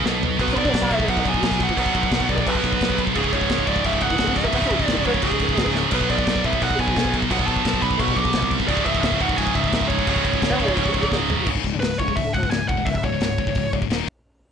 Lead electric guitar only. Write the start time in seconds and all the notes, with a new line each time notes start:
0.41 B4
0.58 D5
0.92 E5
1.10 F#5
1.28 G#5
1.63 F#5
2.29 D5
2.48 B4
3.16 G#4
3.33 C#5
3.69 D5
3.85 E5
4.02 F#5
4.37 E5
4.85 D5
5.06 C#5
5.23 G#4
5.94 B4
6.10 D5
6.45 E5
6.62 F#5
6.79 G#5
7.31 F#5
7.47 A5
7.82 B5
8.00 C#6
8.17 D6
8.68 D5
8.86 E5
9.21 F#5
9.37 G#5
9.55 E5
9.88 C#5
11.80 B4
11.98 C#5
12.16 E5
12.33 F#5
12.50 G#5
12.68 F#5
12.85 E5
13.04 C#5